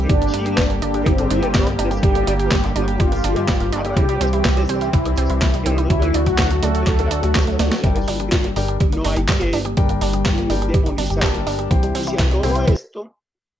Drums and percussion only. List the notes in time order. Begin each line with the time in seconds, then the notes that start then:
0.09 kick, closed hi-hat
0.22 closed hi-hat
0.34 closed hi-hat
0.46 closed hi-hat
0.58 kick, snare, clap, closed hi-hat
0.70 closed hi-hat
0.82 closed hi-hat
0.94 closed hi-hat
1.06 kick, closed hi-hat
1.18 closed hi-hat
1.30 closed hi-hat
1.43 closed hi-hat
1.55 kick, snare, clap, closed hi-hat
1.67 closed hi-hat
1.79 closed hi-hat
1.91 closed hi-hat
2.03 kick, closed hi-hat
2.15 closed hi-hat
2.27 closed hi-hat
2.40 closed hi-hat
2.51 kick, snare, clap, closed hi-hat
2.64 closed hi-hat
2.76 closed hi-hat
2.88 closed hi-hat
3.00 kick, closed hi-hat
3.12 closed hi-hat
3.24 closed hi-hat
3.36 closed hi-hat
3.48 kick, snare, clap, closed hi-hat
3.60 closed hi-hat
3.73 closed hi-hat
3.85 closed hi-hat
3.97 kick, closed hi-hat
4.09 closed hi-hat
4.21 closed hi-hat
4.33 closed hi-hat
4.45 kick, snare, clap, closed hi-hat
4.57 closed hi-hat
4.69 closed hi-hat
4.81 closed hi-hat
4.93 kick, closed hi-hat
5.05 closed hi-hat
5.18 closed hi-hat
5.30 closed hi-hat
5.42 kick, snare, clap, closed hi-hat
5.54 closed hi-hat
5.66 closed hi-hat
5.78 closed hi-hat
5.90 kick, closed hi-hat
6.02 closed hi-hat
6.14 closed hi-hat
6.26 kick, closed hi-hat
6.38 kick, snare, clap, closed hi-hat
6.51 closed hi-hat
6.63 closed hi-hat
6.75 closed hi-hat
6.87 kick, clap, closed hi-hat
6.99 closed hi-hat
7.11 closed hi-hat
7.23 closed hi-hat
7.35 kick, snare, clap, closed hi-hat
7.47 closed hi-hat
7.59 snare, closed hi-hat
7.72 snare, closed hi-hat
7.84 kick, closed hi-hat
7.96 closed hi-hat
8.08 open hi-hat
8.20 closed hi-hat, high tom
8.32 kick, snare, clap, closed hi-hat
8.44 closed hi-hat
8.56 open hi-hat
8.68 closed hi-hat
8.80 kick, closed hi-hat
8.92 closed hi-hat
9.04 open hi-hat, high tom
9.17 closed hi-hat
9.29 kick, snare, clap, closed hi-hat
9.41 closed hi-hat
9.53 open hi-hat
9.65 closed hi-hat, high tom
9.77 kick, closed hi-hat
9.89 closed hi-hat
10.01 open hi-hat
10.13 closed hi-hat, high tom
10.26 kick, snare, clap, closed hi-hat
10.38 closed hi-hat
10.50 open hi-hat
10.62 closed hi-hat
10.74 kick, closed hi-hat
10.86 closed hi-hat
10.98 open hi-hat
11.10 closed hi-hat
11.22 kick, snare, clap, closed hi-hat
11.35 closed hi-hat
11.47 open hi-hat, high tom
11.59 closed hi-hat
11.71 kick, closed hi-hat
11.83 closed hi-hat
11.95 open hi-hat
12.07 closed hi-hat, high tom
12.19 kick, snare, clap, closed hi-hat
12.31 closed hi-hat
12.43 open hi-hat
12.56 closed hi-hat
12.68 kick, closed hi-hat